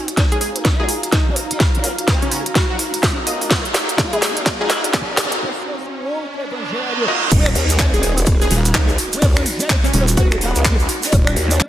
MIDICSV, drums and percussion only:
0, 0, Header, 1, 2, 480
1, 0, Start_track
1, 0, Key_signature, -6, "minor"
1, 0, Tempo, 476190
1, 1615, Time_signature, 4, 2, 24, 8
1, 11716, End_track
2, 0, Start_track
2, 0, Title_t, "Drums"
2, 82, Note_on_c, 9, 42, 52
2, 174, Note_off_c, 9, 42, 0
2, 174, Note_on_c, 9, 36, 100
2, 174, Note_on_c, 9, 38, 45
2, 174, Note_on_c, 9, 42, 60
2, 275, Note_off_c, 9, 36, 0
2, 275, Note_off_c, 9, 38, 0
2, 275, Note_off_c, 9, 42, 0
2, 321, Note_on_c, 9, 42, 38
2, 413, Note_on_c, 9, 46, 88
2, 422, Note_off_c, 9, 42, 0
2, 514, Note_off_c, 9, 46, 0
2, 561, Note_on_c, 9, 42, 50
2, 653, Note_off_c, 9, 42, 0
2, 653, Note_on_c, 9, 38, 48
2, 653, Note_on_c, 9, 42, 66
2, 654, Note_on_c, 9, 36, 108
2, 754, Note_off_c, 9, 38, 0
2, 754, Note_off_c, 9, 42, 0
2, 755, Note_off_c, 9, 36, 0
2, 893, Note_on_c, 9, 46, 99
2, 994, Note_off_c, 9, 46, 0
2, 1042, Note_on_c, 9, 42, 53
2, 1133, Note_off_c, 9, 42, 0
2, 1133, Note_on_c, 9, 38, 53
2, 1133, Note_on_c, 9, 42, 65
2, 1134, Note_on_c, 9, 36, 99
2, 1234, Note_off_c, 9, 36, 0
2, 1234, Note_off_c, 9, 38, 0
2, 1234, Note_off_c, 9, 42, 0
2, 1373, Note_on_c, 9, 46, 102
2, 1474, Note_off_c, 9, 46, 0
2, 1520, Note_on_c, 9, 42, 54
2, 1612, Note_off_c, 9, 42, 0
2, 1612, Note_on_c, 9, 38, 55
2, 1612, Note_on_c, 9, 42, 59
2, 1614, Note_on_c, 9, 36, 120
2, 1713, Note_off_c, 9, 38, 0
2, 1713, Note_off_c, 9, 42, 0
2, 1715, Note_off_c, 9, 36, 0
2, 1761, Note_on_c, 9, 42, 35
2, 1852, Note_on_c, 9, 46, 107
2, 1862, Note_off_c, 9, 42, 0
2, 1953, Note_off_c, 9, 46, 0
2, 2001, Note_on_c, 9, 42, 48
2, 2093, Note_off_c, 9, 42, 0
2, 2093, Note_on_c, 9, 38, 57
2, 2093, Note_on_c, 9, 42, 61
2, 2094, Note_on_c, 9, 36, 105
2, 2194, Note_off_c, 9, 38, 0
2, 2194, Note_off_c, 9, 42, 0
2, 2195, Note_off_c, 9, 36, 0
2, 2241, Note_on_c, 9, 42, 37
2, 2333, Note_on_c, 9, 46, 95
2, 2342, Note_off_c, 9, 42, 0
2, 2434, Note_off_c, 9, 46, 0
2, 2481, Note_on_c, 9, 42, 52
2, 2573, Note_off_c, 9, 42, 0
2, 2573, Note_on_c, 9, 38, 61
2, 2573, Note_on_c, 9, 42, 63
2, 2574, Note_on_c, 9, 36, 116
2, 2674, Note_off_c, 9, 36, 0
2, 2674, Note_off_c, 9, 38, 0
2, 2674, Note_off_c, 9, 42, 0
2, 2813, Note_on_c, 9, 46, 101
2, 2914, Note_off_c, 9, 46, 0
2, 2962, Note_on_c, 9, 42, 53
2, 3054, Note_off_c, 9, 42, 0
2, 3054, Note_on_c, 9, 36, 105
2, 3054, Note_on_c, 9, 38, 66
2, 3054, Note_on_c, 9, 42, 64
2, 3154, Note_off_c, 9, 36, 0
2, 3155, Note_off_c, 9, 38, 0
2, 3155, Note_off_c, 9, 42, 0
2, 3294, Note_on_c, 9, 46, 110
2, 3395, Note_off_c, 9, 46, 0
2, 3442, Note_on_c, 9, 46, 62
2, 3534, Note_on_c, 9, 36, 116
2, 3534, Note_on_c, 9, 38, 71
2, 3534, Note_on_c, 9, 42, 60
2, 3543, Note_off_c, 9, 46, 0
2, 3634, Note_off_c, 9, 38, 0
2, 3634, Note_off_c, 9, 42, 0
2, 3635, Note_off_c, 9, 36, 0
2, 3682, Note_on_c, 9, 42, 35
2, 3774, Note_on_c, 9, 38, 73
2, 3774, Note_on_c, 9, 46, 111
2, 3782, Note_off_c, 9, 42, 0
2, 3875, Note_off_c, 9, 38, 0
2, 3875, Note_off_c, 9, 46, 0
2, 3922, Note_on_c, 9, 42, 50
2, 4014, Note_off_c, 9, 42, 0
2, 4014, Note_on_c, 9, 36, 114
2, 4014, Note_on_c, 9, 38, 75
2, 4014, Note_on_c, 9, 42, 60
2, 4115, Note_off_c, 9, 36, 0
2, 4115, Note_off_c, 9, 38, 0
2, 4115, Note_off_c, 9, 42, 0
2, 4162, Note_on_c, 9, 42, 35
2, 4254, Note_on_c, 9, 38, 73
2, 4254, Note_on_c, 9, 46, 101
2, 4263, Note_off_c, 9, 42, 0
2, 4355, Note_off_c, 9, 38, 0
2, 4355, Note_off_c, 9, 46, 0
2, 4402, Note_on_c, 9, 42, 49
2, 4494, Note_on_c, 9, 36, 114
2, 4495, Note_off_c, 9, 42, 0
2, 4495, Note_on_c, 9, 38, 78
2, 4495, Note_on_c, 9, 42, 62
2, 4595, Note_off_c, 9, 36, 0
2, 4595, Note_off_c, 9, 38, 0
2, 4595, Note_off_c, 9, 42, 0
2, 4734, Note_on_c, 9, 38, 84
2, 4734, Note_on_c, 9, 46, 107
2, 4835, Note_off_c, 9, 38, 0
2, 4835, Note_off_c, 9, 46, 0
2, 4882, Note_on_c, 9, 42, 53
2, 4974, Note_off_c, 9, 42, 0
2, 4974, Note_on_c, 9, 36, 106
2, 4974, Note_on_c, 9, 38, 87
2, 4974, Note_on_c, 9, 42, 61
2, 5075, Note_off_c, 9, 36, 0
2, 5075, Note_off_c, 9, 38, 0
2, 5075, Note_off_c, 9, 42, 0
2, 5214, Note_on_c, 9, 38, 88
2, 5214, Note_on_c, 9, 46, 113
2, 5315, Note_off_c, 9, 38, 0
2, 5315, Note_off_c, 9, 46, 0
2, 5362, Note_on_c, 9, 42, 53
2, 5463, Note_off_c, 9, 42, 0
2, 7372, Note_on_c, 9, 42, 84
2, 7373, Note_on_c, 9, 82, 65
2, 7374, Note_off_c, 9, 42, 0
2, 7374, Note_on_c, 9, 42, 64
2, 7374, Note_on_c, 9, 49, 100
2, 7374, Note_on_c, 9, 51, 62
2, 7375, Note_on_c, 9, 36, 117
2, 7474, Note_off_c, 9, 82, 0
2, 7475, Note_off_c, 9, 42, 0
2, 7475, Note_off_c, 9, 49, 0
2, 7475, Note_off_c, 9, 51, 0
2, 7476, Note_off_c, 9, 36, 0
2, 7522, Note_on_c, 9, 26, 74
2, 7523, Note_on_c, 9, 82, 36
2, 7614, Note_on_c, 9, 46, 110
2, 7615, Note_on_c, 9, 42, 65
2, 7623, Note_off_c, 9, 26, 0
2, 7623, Note_off_c, 9, 82, 0
2, 7715, Note_off_c, 9, 46, 0
2, 7716, Note_off_c, 9, 42, 0
2, 7757, Note_on_c, 9, 82, 85
2, 7762, Note_on_c, 9, 42, 54
2, 7851, Note_off_c, 9, 82, 0
2, 7851, Note_on_c, 9, 82, 69
2, 7854, Note_off_c, 9, 42, 0
2, 7854, Note_on_c, 9, 42, 70
2, 7854, Note_on_c, 9, 51, 66
2, 7855, Note_on_c, 9, 36, 105
2, 7855, Note_on_c, 9, 38, 115
2, 7858, Note_on_c, 9, 39, 115
2, 7952, Note_off_c, 9, 82, 0
2, 7954, Note_off_c, 9, 42, 0
2, 7954, Note_off_c, 9, 51, 0
2, 7955, Note_off_c, 9, 36, 0
2, 7956, Note_off_c, 9, 38, 0
2, 7958, Note_off_c, 9, 39, 0
2, 8001, Note_on_c, 9, 42, 40
2, 8004, Note_on_c, 9, 82, 41
2, 8094, Note_on_c, 9, 46, 103
2, 8096, Note_off_c, 9, 42, 0
2, 8096, Note_on_c, 9, 42, 71
2, 8105, Note_off_c, 9, 82, 0
2, 8195, Note_off_c, 9, 46, 0
2, 8196, Note_off_c, 9, 42, 0
2, 8241, Note_on_c, 9, 82, 73
2, 8242, Note_on_c, 9, 42, 56
2, 8325, Note_off_c, 9, 82, 0
2, 8325, Note_on_c, 9, 82, 65
2, 8327, Note_off_c, 9, 42, 0
2, 8327, Note_on_c, 9, 42, 88
2, 8334, Note_off_c, 9, 42, 0
2, 8334, Note_on_c, 9, 42, 69
2, 8334, Note_on_c, 9, 51, 66
2, 8335, Note_on_c, 9, 36, 111
2, 8426, Note_off_c, 9, 82, 0
2, 8435, Note_off_c, 9, 42, 0
2, 8435, Note_off_c, 9, 51, 0
2, 8436, Note_off_c, 9, 36, 0
2, 8483, Note_on_c, 9, 42, 40
2, 8485, Note_on_c, 9, 38, 39
2, 8485, Note_on_c, 9, 82, 43
2, 8569, Note_off_c, 9, 42, 0
2, 8569, Note_on_c, 9, 42, 74
2, 8571, Note_off_c, 9, 38, 0
2, 8571, Note_on_c, 9, 38, 53
2, 8575, Note_on_c, 9, 46, 101
2, 8586, Note_off_c, 9, 82, 0
2, 8670, Note_off_c, 9, 42, 0
2, 8672, Note_off_c, 9, 38, 0
2, 8676, Note_off_c, 9, 46, 0
2, 8723, Note_on_c, 9, 42, 55
2, 8723, Note_on_c, 9, 82, 81
2, 8812, Note_off_c, 9, 82, 0
2, 8812, Note_on_c, 9, 82, 65
2, 8815, Note_off_c, 9, 42, 0
2, 8815, Note_on_c, 9, 36, 106
2, 8815, Note_on_c, 9, 38, 118
2, 8815, Note_on_c, 9, 42, 66
2, 8815, Note_on_c, 9, 51, 69
2, 8819, Note_on_c, 9, 39, 124
2, 8913, Note_off_c, 9, 82, 0
2, 8916, Note_off_c, 9, 36, 0
2, 8916, Note_off_c, 9, 38, 0
2, 8916, Note_off_c, 9, 42, 0
2, 8916, Note_off_c, 9, 51, 0
2, 8920, Note_off_c, 9, 39, 0
2, 8955, Note_on_c, 9, 82, 39
2, 8959, Note_on_c, 9, 38, 38
2, 9055, Note_on_c, 9, 46, 106
2, 9056, Note_off_c, 9, 82, 0
2, 9060, Note_off_c, 9, 38, 0
2, 9060, Note_on_c, 9, 42, 75
2, 9156, Note_off_c, 9, 46, 0
2, 9161, Note_off_c, 9, 42, 0
2, 9202, Note_on_c, 9, 42, 54
2, 9202, Note_on_c, 9, 82, 71
2, 9294, Note_off_c, 9, 42, 0
2, 9294, Note_off_c, 9, 82, 0
2, 9294, Note_on_c, 9, 42, 66
2, 9294, Note_on_c, 9, 51, 63
2, 9294, Note_on_c, 9, 82, 66
2, 9295, Note_on_c, 9, 36, 127
2, 9296, Note_on_c, 9, 46, 87
2, 9395, Note_off_c, 9, 42, 0
2, 9395, Note_off_c, 9, 51, 0
2, 9395, Note_off_c, 9, 82, 0
2, 9396, Note_off_c, 9, 36, 0
2, 9396, Note_off_c, 9, 46, 0
2, 9438, Note_on_c, 9, 82, 40
2, 9442, Note_on_c, 9, 26, 76
2, 9534, Note_on_c, 9, 42, 69
2, 9535, Note_on_c, 9, 46, 119
2, 9539, Note_off_c, 9, 82, 0
2, 9543, Note_off_c, 9, 26, 0
2, 9635, Note_off_c, 9, 42, 0
2, 9635, Note_off_c, 9, 46, 0
2, 9672, Note_on_c, 9, 82, 80
2, 9682, Note_on_c, 9, 42, 53
2, 9772, Note_off_c, 9, 82, 0
2, 9772, Note_on_c, 9, 82, 63
2, 9775, Note_off_c, 9, 42, 0
2, 9775, Note_on_c, 9, 36, 113
2, 9775, Note_on_c, 9, 38, 115
2, 9775, Note_on_c, 9, 42, 63
2, 9775, Note_on_c, 9, 51, 62
2, 9779, Note_on_c, 9, 39, 123
2, 9872, Note_off_c, 9, 82, 0
2, 9875, Note_off_c, 9, 36, 0
2, 9875, Note_off_c, 9, 42, 0
2, 9875, Note_off_c, 9, 51, 0
2, 9876, Note_off_c, 9, 38, 0
2, 9880, Note_off_c, 9, 39, 0
2, 9923, Note_on_c, 9, 42, 38
2, 9930, Note_on_c, 9, 82, 44
2, 10013, Note_off_c, 9, 42, 0
2, 10013, Note_on_c, 9, 42, 66
2, 10015, Note_on_c, 9, 46, 107
2, 10031, Note_off_c, 9, 82, 0
2, 10113, Note_off_c, 9, 42, 0
2, 10115, Note_off_c, 9, 46, 0
2, 10162, Note_on_c, 9, 82, 88
2, 10163, Note_on_c, 9, 42, 54
2, 10250, Note_off_c, 9, 42, 0
2, 10250, Note_on_c, 9, 42, 78
2, 10253, Note_off_c, 9, 82, 0
2, 10253, Note_on_c, 9, 82, 74
2, 10255, Note_off_c, 9, 42, 0
2, 10255, Note_on_c, 9, 36, 118
2, 10255, Note_on_c, 9, 42, 68
2, 10255, Note_on_c, 9, 51, 66
2, 10354, Note_off_c, 9, 82, 0
2, 10356, Note_off_c, 9, 36, 0
2, 10356, Note_off_c, 9, 42, 0
2, 10356, Note_off_c, 9, 51, 0
2, 10396, Note_on_c, 9, 82, 38
2, 10403, Note_on_c, 9, 26, 80
2, 10403, Note_on_c, 9, 42, 39
2, 10495, Note_on_c, 9, 38, 53
2, 10495, Note_on_c, 9, 46, 105
2, 10496, Note_off_c, 9, 42, 0
2, 10496, Note_on_c, 9, 42, 73
2, 10497, Note_off_c, 9, 82, 0
2, 10503, Note_off_c, 9, 26, 0
2, 10596, Note_off_c, 9, 38, 0
2, 10596, Note_off_c, 9, 46, 0
2, 10597, Note_off_c, 9, 42, 0
2, 10639, Note_on_c, 9, 82, 77
2, 10643, Note_on_c, 9, 42, 54
2, 10730, Note_off_c, 9, 42, 0
2, 10730, Note_on_c, 9, 42, 98
2, 10733, Note_on_c, 9, 38, 106
2, 10735, Note_off_c, 9, 42, 0
2, 10735, Note_off_c, 9, 82, 0
2, 10735, Note_on_c, 9, 36, 111
2, 10735, Note_on_c, 9, 42, 69
2, 10735, Note_on_c, 9, 51, 68
2, 10735, Note_on_c, 9, 82, 73
2, 10739, Note_on_c, 9, 39, 124
2, 10834, Note_off_c, 9, 38, 0
2, 10835, Note_off_c, 9, 36, 0
2, 10836, Note_off_c, 9, 42, 0
2, 10836, Note_off_c, 9, 51, 0
2, 10836, Note_off_c, 9, 82, 0
2, 10840, Note_off_c, 9, 39, 0
2, 10880, Note_on_c, 9, 82, 43
2, 10975, Note_on_c, 9, 46, 112
2, 10976, Note_on_c, 9, 42, 67
2, 10980, Note_off_c, 9, 82, 0
2, 11076, Note_off_c, 9, 46, 0
2, 11077, Note_off_c, 9, 42, 0
2, 11118, Note_on_c, 9, 82, 88
2, 11122, Note_on_c, 9, 46, 64
2, 11123, Note_on_c, 9, 38, 57
2, 11208, Note_on_c, 9, 42, 99
2, 11215, Note_off_c, 9, 42, 0
2, 11215, Note_on_c, 9, 36, 127
2, 11215, Note_on_c, 9, 42, 65
2, 11215, Note_on_c, 9, 51, 64
2, 11219, Note_off_c, 9, 82, 0
2, 11223, Note_off_c, 9, 46, 0
2, 11224, Note_off_c, 9, 38, 0
2, 11225, Note_on_c, 9, 82, 69
2, 11316, Note_off_c, 9, 36, 0
2, 11316, Note_off_c, 9, 42, 0
2, 11316, Note_off_c, 9, 51, 0
2, 11326, Note_off_c, 9, 82, 0
2, 11363, Note_on_c, 9, 26, 81
2, 11365, Note_on_c, 9, 82, 38
2, 11454, Note_on_c, 9, 42, 70
2, 11455, Note_on_c, 9, 46, 119
2, 11463, Note_off_c, 9, 26, 0
2, 11466, Note_off_c, 9, 82, 0
2, 11554, Note_off_c, 9, 42, 0
2, 11556, Note_off_c, 9, 46, 0
2, 11601, Note_on_c, 9, 82, 81
2, 11602, Note_on_c, 9, 42, 54
2, 11701, Note_off_c, 9, 82, 0
2, 11703, Note_off_c, 9, 42, 0
2, 11716, End_track
0, 0, End_of_file